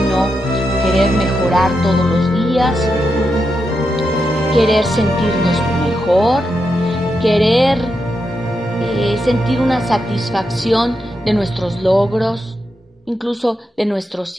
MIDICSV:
0, 0, Header, 1, 13, 480
1, 0, Start_track
1, 0, Key_signature, -2, "major"
1, 0, Tempo, 704225
1, 289, Time_signature, 6, 3, 24, 8
1, 771, Tempo, 732601
1, 2691, Tempo, 784314
1, 3171, Tempo, 846262
1, 3651, Tempo, 931677
1, 4131, Tempo, 1030928
1, 4611, Tempo, 952381
1, 5571, Tempo, 978793
1, 7011, Tempo, 952381
1, 7709, End_track
2, 0, Start_track
2, 0, Title_t, "Flute section"
2, 0, Program_c, 0, 73
2, 0, Note_on_c, 0, 87, 127
2, 258, Note_off_c, 0, 87, 0
2, 286, Note_on_c, 0, 88, 127
2, 1010, Note_off_c, 0, 88, 0
2, 1020, Note_on_c, 0, 84, 111
2, 1484, Note_off_c, 0, 84, 0
2, 1733, Note_on_c, 0, 81, 127
2, 2183, Note_off_c, 0, 81, 0
2, 2214, Note_on_c, 0, 82, 100
2, 2450, Note_off_c, 0, 82, 0
2, 2453, Note_on_c, 0, 84, 127
2, 3159, Note_off_c, 0, 84, 0
2, 3175, Note_on_c, 0, 82, 127
2, 3885, Note_off_c, 0, 82, 0
2, 3890, Note_on_c, 0, 81, 102
2, 4614, Note_off_c, 0, 81, 0
2, 4616, Note_on_c, 0, 77, 109
2, 6932, Note_off_c, 0, 77, 0
2, 7709, End_track
3, 0, Start_track
3, 0, Title_t, "Violin section"
3, 0, Program_c, 1, 48
3, 0, Note_on_c, 1, 87, 127
3, 290, Note_on_c, 1, 88, 127
3, 293, Note_off_c, 1, 87, 0
3, 1012, Note_off_c, 1, 88, 0
3, 1019, Note_on_c, 1, 84, 127
3, 1484, Note_off_c, 1, 84, 0
3, 1726, Note_on_c, 1, 81, 127
3, 2180, Note_off_c, 1, 81, 0
3, 2204, Note_on_c, 1, 82, 115
3, 2445, Note_off_c, 1, 82, 0
3, 2452, Note_on_c, 1, 84, 127
3, 3171, Note_on_c, 1, 82, 127
3, 3172, Note_off_c, 1, 84, 0
3, 3870, Note_off_c, 1, 82, 0
3, 3878, Note_on_c, 1, 81, 107
3, 4606, Note_on_c, 1, 82, 103
3, 4608, Note_off_c, 1, 81, 0
3, 6921, Note_off_c, 1, 82, 0
3, 7709, End_track
4, 0, Start_track
4, 0, Title_t, "Clarinet"
4, 0, Program_c, 2, 71
4, 0, Note_on_c, 2, 70, 94
4, 1007, Note_on_c, 2, 69, 114
4, 1017, Note_off_c, 2, 70, 0
4, 1726, Note_off_c, 2, 69, 0
4, 1732, Note_on_c, 2, 70, 120
4, 2960, Note_off_c, 2, 70, 0
4, 3154, Note_on_c, 2, 74, 103
4, 3875, Note_on_c, 2, 75, 95
4, 3883, Note_off_c, 2, 74, 0
4, 4400, Note_off_c, 2, 75, 0
4, 4598, Note_on_c, 2, 74, 95
4, 6913, Note_off_c, 2, 74, 0
4, 7709, End_track
5, 0, Start_track
5, 0, Title_t, "Oboe"
5, 0, Program_c, 3, 68
5, 0, Note_on_c, 3, 75, 127
5, 306, Note_on_c, 3, 76, 127
5, 316, Note_off_c, 3, 75, 0
5, 1016, Note_on_c, 3, 72, 127
5, 1026, Note_off_c, 3, 76, 0
5, 1492, Note_off_c, 3, 72, 0
5, 1743, Note_on_c, 3, 69, 127
5, 2208, Note_on_c, 3, 70, 106
5, 2218, Note_off_c, 3, 69, 0
5, 2447, Note_off_c, 3, 70, 0
5, 2458, Note_on_c, 3, 72, 127
5, 3172, Note_on_c, 3, 70, 127
5, 3180, Note_off_c, 3, 72, 0
5, 3884, Note_off_c, 3, 70, 0
5, 3890, Note_on_c, 3, 69, 117
5, 4599, Note_off_c, 3, 69, 0
5, 4603, Note_on_c, 3, 70, 100
5, 6918, Note_off_c, 3, 70, 0
5, 7709, End_track
6, 0, Start_track
6, 0, Title_t, "Violin section"
6, 0, Program_c, 4, 48
6, 0, Note_on_c, 4, 75, 127
6, 281, Note_off_c, 4, 75, 0
6, 288, Note_on_c, 4, 76, 127
6, 996, Note_off_c, 4, 76, 0
6, 1008, Note_on_c, 4, 72, 116
6, 1488, Note_off_c, 4, 72, 0
6, 1722, Note_on_c, 4, 69, 127
6, 2177, Note_off_c, 4, 69, 0
6, 2199, Note_on_c, 4, 70, 104
6, 2430, Note_on_c, 4, 72, 122
6, 2443, Note_off_c, 4, 70, 0
6, 3155, Note_on_c, 4, 70, 127
6, 3162, Note_off_c, 4, 72, 0
6, 3877, Note_off_c, 4, 70, 0
6, 3877, Note_on_c, 4, 69, 112
6, 4607, Note_off_c, 4, 69, 0
6, 4616, Note_on_c, 4, 70, 97
6, 6931, Note_off_c, 4, 70, 0
6, 7709, End_track
7, 0, Start_track
7, 0, Title_t, "Viola section"
7, 0, Program_c, 5, 48
7, 48, Note_on_c, 5, 69, 96
7, 270, Note_on_c, 5, 67, 127
7, 288, Note_off_c, 5, 69, 0
7, 988, Note_off_c, 5, 67, 0
7, 1002, Note_on_c, 5, 69, 100
7, 1241, Note_on_c, 5, 72, 115
7, 1246, Note_off_c, 5, 69, 0
7, 1474, Note_on_c, 5, 70, 121
7, 1485, Note_off_c, 5, 72, 0
7, 1708, Note_on_c, 5, 69, 127
7, 1720, Note_off_c, 5, 70, 0
7, 2422, Note_off_c, 5, 69, 0
7, 2433, Note_on_c, 5, 67, 111
7, 2672, Note_on_c, 5, 69, 113
7, 2684, Note_off_c, 5, 67, 0
7, 2908, Note_on_c, 5, 70, 107
7, 2918, Note_off_c, 5, 69, 0
7, 3156, Note_on_c, 5, 74, 127
7, 3161, Note_off_c, 5, 70, 0
7, 3384, Note_on_c, 5, 72, 127
7, 3394, Note_off_c, 5, 74, 0
7, 3637, Note_on_c, 5, 70, 111
7, 3640, Note_off_c, 5, 72, 0
7, 3868, Note_on_c, 5, 72, 92
7, 3877, Note_off_c, 5, 70, 0
7, 4242, Note_off_c, 5, 72, 0
7, 4597, Note_on_c, 5, 58, 101
7, 4597, Note_on_c, 5, 62, 92
7, 6912, Note_off_c, 5, 58, 0
7, 6912, Note_off_c, 5, 62, 0
7, 7709, End_track
8, 0, Start_track
8, 0, Title_t, "Harp"
8, 0, Program_c, 6, 46
8, 0, Note_on_c, 6, 48, 99
8, 0, Note_on_c, 6, 55, 65
8, 0, Note_on_c, 6, 58, 78
8, 0, Note_on_c, 6, 67, 69
8, 0, Note_on_c, 6, 79, 98
8, 55, Note_on_c, 6, 72, 89
8, 286, Note_off_c, 6, 48, 0
8, 294, Note_on_c, 6, 48, 110
8, 367, Note_off_c, 6, 55, 0
8, 522, Note_off_c, 6, 58, 0
8, 530, Note_on_c, 6, 58, 81
8, 771, Note_off_c, 6, 72, 0
8, 773, Note_off_c, 6, 67, 0
8, 779, Note_on_c, 6, 67, 77
8, 781, Note_on_c, 6, 72, 82
8, 1018, Note_on_c, 6, 53, 115
8, 1030, Note_off_c, 6, 79, 0
8, 1031, Note_off_c, 6, 58, 0
8, 1033, Note_off_c, 6, 48, 0
8, 1035, Note_off_c, 6, 67, 0
8, 1260, Note_on_c, 6, 65, 97
8, 1496, Note_off_c, 6, 65, 0
8, 1497, Note_off_c, 6, 72, 0
8, 1502, Note_on_c, 6, 65, 91
8, 1506, Note_on_c, 6, 72, 102
8, 1734, Note_on_c, 6, 50, 125
8, 1754, Note_off_c, 6, 72, 0
8, 1971, Note_on_c, 6, 58, 92
8, 2198, Note_off_c, 6, 65, 0
8, 2205, Note_on_c, 6, 65, 90
8, 2209, Note_on_c, 6, 77, 93
8, 2447, Note_on_c, 6, 51, 120
8, 2465, Note_off_c, 6, 65, 0
8, 2467, Note_off_c, 6, 77, 0
8, 2469, Note_off_c, 6, 50, 0
8, 2469, Note_off_c, 6, 53, 0
8, 2687, Note_off_c, 6, 58, 0
8, 2695, Note_on_c, 6, 58, 99
8, 2929, Note_on_c, 6, 67, 87
8, 2934, Note_on_c, 6, 75, 88
8, 3170, Note_on_c, 6, 53, 105
8, 3189, Note_off_c, 6, 51, 0
8, 3191, Note_off_c, 6, 67, 0
8, 3191, Note_off_c, 6, 75, 0
8, 3402, Note_on_c, 6, 65, 81
8, 3646, Note_off_c, 6, 65, 0
8, 3651, Note_on_c, 6, 65, 78
8, 3656, Note_on_c, 6, 74, 76
8, 3877, Note_off_c, 6, 53, 0
8, 3883, Note_on_c, 6, 53, 93
8, 3904, Note_off_c, 6, 58, 0
8, 3904, Note_off_c, 6, 74, 0
8, 4125, Note_off_c, 6, 65, 0
8, 4131, Note_on_c, 6, 65, 78
8, 4368, Note_off_c, 6, 65, 0
8, 4373, Note_on_c, 6, 65, 66
8, 4375, Note_on_c, 6, 75, 76
8, 4610, Note_on_c, 6, 46, 78
8, 4629, Note_off_c, 6, 75, 0
8, 4644, Note_on_c, 6, 58, 79
8, 4674, Note_off_c, 6, 65, 0
8, 4680, Note_on_c, 6, 65, 79
8, 4716, Note_on_c, 6, 74, 79
8, 4753, Note_on_c, 6, 77, 81
8, 5808, Note_off_c, 6, 53, 0
8, 6926, Note_off_c, 6, 46, 0
8, 6959, Note_off_c, 6, 58, 0
8, 6994, Note_off_c, 6, 65, 0
8, 7029, Note_off_c, 6, 74, 0
8, 7066, Note_off_c, 6, 77, 0
8, 7709, End_track
9, 0, Start_track
9, 0, Title_t, "French horn section"
9, 0, Program_c, 7, 60
9, 0, Note_on_c, 7, 63, 127
9, 160, Note_off_c, 7, 63, 0
9, 276, Note_on_c, 7, 64, 127
9, 990, Note_off_c, 7, 64, 0
9, 1030, Note_on_c, 7, 60, 113
9, 1499, Note_off_c, 7, 60, 0
9, 1732, Note_on_c, 7, 57, 127
9, 2183, Note_off_c, 7, 57, 0
9, 2207, Note_on_c, 7, 58, 99
9, 2446, Note_on_c, 7, 60, 127
9, 2447, Note_off_c, 7, 58, 0
9, 3156, Note_on_c, 7, 58, 127
9, 3170, Note_off_c, 7, 60, 0
9, 3864, Note_off_c, 7, 58, 0
9, 3886, Note_on_c, 7, 57, 118
9, 4597, Note_off_c, 7, 57, 0
9, 4614, Note_on_c, 7, 58, 90
9, 6929, Note_off_c, 7, 58, 0
9, 7709, End_track
10, 0, Start_track
10, 0, Title_t, "Bassoon"
10, 0, Program_c, 8, 70
10, 0, Note_on_c, 8, 55, 100
10, 1012, Note_on_c, 8, 53, 119
10, 1022, Note_off_c, 8, 55, 0
10, 2439, Note_off_c, 8, 53, 0
10, 2443, Note_on_c, 8, 55, 117
10, 3681, Note_off_c, 8, 55, 0
10, 3882, Note_on_c, 8, 53, 98
10, 4384, Note_off_c, 8, 53, 0
10, 4602, Note_on_c, 8, 53, 93
10, 6917, Note_off_c, 8, 53, 0
10, 7709, End_track
11, 0, Start_track
11, 0, Title_t, "Timpani"
11, 0, Program_c, 10, 47
11, 3168, Note_on_c, 10, 41, 124
11, 3861, Note_off_c, 10, 41, 0
11, 3881, Note_on_c, 10, 41, 57
11, 3922, Note_off_c, 10, 41, 0
11, 3928, Note_on_c, 10, 41, 55
11, 3970, Note_off_c, 10, 41, 0
11, 3976, Note_on_c, 10, 41, 63
11, 4018, Note_off_c, 10, 41, 0
11, 4024, Note_on_c, 10, 41, 61
11, 4077, Note_off_c, 10, 41, 0
11, 4083, Note_on_c, 10, 41, 66
11, 4131, Note_off_c, 10, 41, 0
11, 4137, Note_on_c, 10, 41, 66
11, 4173, Note_off_c, 10, 41, 0
11, 4178, Note_on_c, 10, 41, 80
11, 4222, Note_off_c, 10, 41, 0
11, 4228, Note_on_c, 10, 41, 72
11, 4272, Note_off_c, 10, 41, 0
11, 4277, Note_on_c, 10, 41, 92
11, 4325, Note_off_c, 10, 41, 0
11, 4331, Note_on_c, 10, 41, 100
11, 4380, Note_off_c, 10, 41, 0
11, 4386, Note_on_c, 10, 41, 102
11, 4435, Note_off_c, 10, 41, 0
11, 4443, Note_on_c, 10, 41, 107
11, 4477, Note_off_c, 10, 41, 0
11, 4482, Note_on_c, 10, 41, 118
11, 4527, Note_off_c, 10, 41, 0
11, 4532, Note_on_c, 10, 41, 100
11, 4579, Note_off_c, 10, 41, 0
11, 4606, Note_on_c, 10, 46, 95
11, 4641, Note_off_c, 10, 46, 0
11, 4641, Note_on_c, 10, 46, 93
11, 4676, Note_off_c, 10, 46, 0
11, 4676, Note_on_c, 10, 46, 94
11, 4713, Note_off_c, 10, 46, 0
11, 4713, Note_on_c, 10, 46, 90
11, 4750, Note_off_c, 10, 46, 0
11, 4751, Note_on_c, 10, 46, 106
11, 4788, Note_off_c, 10, 46, 0
11, 4788, Note_on_c, 10, 46, 83
11, 4824, Note_off_c, 10, 46, 0
11, 4824, Note_on_c, 10, 46, 92
11, 4860, Note_off_c, 10, 46, 0
11, 4860, Note_on_c, 10, 46, 90
11, 4895, Note_off_c, 10, 46, 0
11, 4895, Note_on_c, 10, 46, 90
11, 4931, Note_off_c, 10, 46, 0
11, 4931, Note_on_c, 10, 46, 89
11, 4967, Note_off_c, 10, 46, 0
11, 4967, Note_on_c, 10, 46, 102
11, 5004, Note_off_c, 10, 46, 0
11, 5005, Note_on_c, 10, 46, 83
11, 5042, Note_off_c, 10, 46, 0
11, 5042, Note_on_c, 10, 46, 91
11, 5079, Note_off_c, 10, 46, 0
11, 5082, Note_on_c, 10, 46, 87
11, 5119, Note_off_c, 10, 46, 0
11, 5119, Note_on_c, 10, 46, 97
11, 5156, Note_off_c, 10, 46, 0
11, 5156, Note_on_c, 10, 46, 94
11, 5191, Note_off_c, 10, 46, 0
11, 5191, Note_on_c, 10, 46, 98
11, 5228, Note_off_c, 10, 46, 0
11, 5230, Note_on_c, 10, 46, 85
11, 5264, Note_off_c, 10, 46, 0
11, 5264, Note_on_c, 10, 46, 102
11, 5300, Note_off_c, 10, 46, 0
11, 5301, Note_on_c, 10, 46, 90
11, 5338, Note_off_c, 10, 46, 0
11, 5339, Note_on_c, 10, 46, 99
11, 5374, Note_off_c, 10, 46, 0
11, 5374, Note_on_c, 10, 46, 87
11, 5411, Note_off_c, 10, 46, 0
11, 5413, Note_on_c, 10, 46, 101
11, 5450, Note_off_c, 10, 46, 0
11, 5450, Note_on_c, 10, 46, 85
11, 5486, Note_off_c, 10, 46, 0
11, 5486, Note_on_c, 10, 46, 92
11, 5521, Note_off_c, 10, 46, 0
11, 5521, Note_on_c, 10, 46, 87
11, 5557, Note_off_c, 10, 46, 0
11, 5557, Note_on_c, 10, 46, 100
11, 5591, Note_off_c, 10, 46, 0
11, 5591, Note_on_c, 10, 46, 92
11, 5626, Note_off_c, 10, 46, 0
11, 5626, Note_on_c, 10, 46, 101
11, 5661, Note_off_c, 10, 46, 0
11, 5662, Note_on_c, 10, 46, 97
11, 5695, Note_off_c, 10, 46, 0
11, 5695, Note_on_c, 10, 46, 93
11, 5731, Note_off_c, 10, 46, 0
11, 5731, Note_on_c, 10, 46, 97
11, 5767, Note_off_c, 10, 46, 0
11, 5768, Note_on_c, 10, 46, 98
11, 5801, Note_off_c, 10, 46, 0
11, 5801, Note_on_c, 10, 46, 93
11, 5837, Note_off_c, 10, 46, 0
11, 5840, Note_on_c, 10, 46, 105
11, 5873, Note_off_c, 10, 46, 0
11, 5873, Note_on_c, 10, 46, 81
11, 5908, Note_off_c, 10, 46, 0
11, 5908, Note_on_c, 10, 46, 94
11, 5942, Note_off_c, 10, 46, 0
11, 5942, Note_on_c, 10, 46, 92
11, 5978, Note_off_c, 10, 46, 0
11, 5981, Note_on_c, 10, 46, 94
11, 6017, Note_off_c, 10, 46, 0
11, 6018, Note_on_c, 10, 46, 88
11, 6051, Note_off_c, 10, 46, 0
11, 6051, Note_on_c, 10, 46, 102
11, 6083, Note_off_c, 10, 46, 0
11, 6083, Note_on_c, 10, 46, 87
11, 6119, Note_off_c, 10, 46, 0
11, 6119, Note_on_c, 10, 46, 98
11, 6153, Note_off_c, 10, 46, 0
11, 6153, Note_on_c, 10, 46, 89
11, 6189, Note_off_c, 10, 46, 0
11, 6192, Note_on_c, 10, 46, 93
11, 6227, Note_off_c, 10, 46, 0
11, 6227, Note_on_c, 10, 46, 89
11, 6260, Note_off_c, 10, 46, 0
11, 6260, Note_on_c, 10, 46, 98
11, 6296, Note_off_c, 10, 46, 0
11, 6298, Note_on_c, 10, 46, 89
11, 6332, Note_off_c, 10, 46, 0
11, 6332, Note_on_c, 10, 46, 91
11, 6368, Note_off_c, 10, 46, 0
11, 6370, Note_on_c, 10, 46, 91
11, 6405, Note_off_c, 10, 46, 0
11, 6406, Note_on_c, 10, 46, 94
11, 6441, Note_off_c, 10, 46, 0
11, 6444, Note_on_c, 10, 46, 93
11, 6479, Note_off_c, 10, 46, 0
11, 6479, Note_on_c, 10, 46, 100
11, 6515, Note_off_c, 10, 46, 0
11, 6515, Note_on_c, 10, 46, 90
11, 6549, Note_off_c, 10, 46, 0
11, 6549, Note_on_c, 10, 46, 104
11, 6583, Note_off_c, 10, 46, 0
11, 6583, Note_on_c, 10, 46, 95
11, 6618, Note_off_c, 10, 46, 0
11, 6620, Note_on_c, 10, 46, 97
11, 6655, Note_off_c, 10, 46, 0
11, 6655, Note_on_c, 10, 46, 88
11, 6691, Note_off_c, 10, 46, 0
11, 6692, Note_on_c, 10, 46, 102
11, 6727, Note_off_c, 10, 46, 0
11, 6728, Note_on_c, 10, 46, 90
11, 6764, Note_off_c, 10, 46, 0
11, 6766, Note_on_c, 10, 46, 91
11, 6800, Note_off_c, 10, 46, 0
11, 6800, Note_on_c, 10, 46, 92
11, 6836, Note_off_c, 10, 46, 0
11, 6838, Note_on_c, 10, 46, 103
11, 6873, Note_off_c, 10, 46, 0
11, 6874, Note_on_c, 10, 46, 90
11, 6910, Note_off_c, 10, 46, 0
11, 6911, Note_on_c, 10, 46, 99
11, 6946, Note_off_c, 10, 46, 0
11, 7709, End_track
12, 0, Start_track
12, 0, Title_t, "Cello section"
12, 0, Program_c, 11, 48
12, 0, Note_on_c, 11, 48, 119
12, 261, Note_off_c, 11, 48, 0
12, 282, Note_on_c, 11, 48, 116
12, 994, Note_off_c, 11, 48, 0
12, 1005, Note_on_c, 11, 41, 121
12, 1725, Note_off_c, 11, 41, 0
12, 1726, Note_on_c, 11, 38, 127
12, 2432, Note_off_c, 11, 38, 0
12, 2447, Note_on_c, 11, 39, 115
12, 3166, Note_on_c, 11, 41, 127
12, 3170, Note_off_c, 11, 39, 0
12, 3868, Note_off_c, 11, 41, 0
12, 3874, Note_on_c, 11, 41, 117
12, 4468, Note_off_c, 11, 41, 0
12, 4603, Note_on_c, 11, 46, 108
12, 6918, Note_off_c, 11, 46, 0
12, 7709, End_track
13, 0, Start_track
13, 0, Title_t, "Double bass section"
13, 0, Program_c, 12, 48
13, 0, Note_on_c, 12, 36, 103
13, 262, Note_off_c, 12, 36, 0
13, 295, Note_on_c, 12, 36, 123
13, 1000, Note_off_c, 12, 36, 0
13, 1019, Note_on_c, 12, 29, 105
13, 1729, Note_on_c, 12, 38, 127
13, 1732, Note_off_c, 12, 29, 0
13, 2433, Note_off_c, 12, 38, 0
13, 2449, Note_on_c, 12, 39, 115
13, 3171, Note_off_c, 12, 39, 0
13, 3171, Note_on_c, 12, 29, 116
13, 3875, Note_off_c, 12, 29, 0
13, 3881, Note_on_c, 12, 29, 99
13, 4471, Note_off_c, 12, 29, 0
13, 4608, Note_on_c, 12, 34, 95
13, 6923, Note_off_c, 12, 34, 0
13, 7709, End_track
0, 0, End_of_file